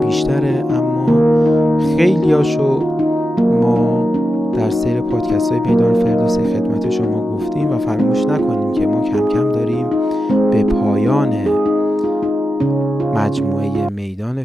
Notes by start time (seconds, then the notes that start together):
Already playing: D#3 F#4
0.12 D#4
0.50 F4
0.70 D#4
1.08 D#3 A#3
1.46 D#4
1.84 C#4
2.23 F#4
2.42 D#4
2.81 F4
2.99 D#4
3.37 F#3 A#3
3.76 D#4
4.14 C#4
4.53 F#4
4.72 D#4
5.11 F4
5.30 D#4
5.68 F#3 A#3
6.07 D#4
6.45 C#4
6.84 F#4
7.04 D#4
7.42 F4
7.61 D#4
7.99 G#3 C4
8.38 F4
8.77 D#4
9.14 G#4
9.34 D#4
9.73 F4
9.92 D#4
10.30 G#3 C4
10.68 F4
11.07 D#4
11.46 G#4
11.66 D#4
12.04 F4
12.23 D#4
12.60 C#3 C#4
13.00 F4
13.37 C#4
13.75 F4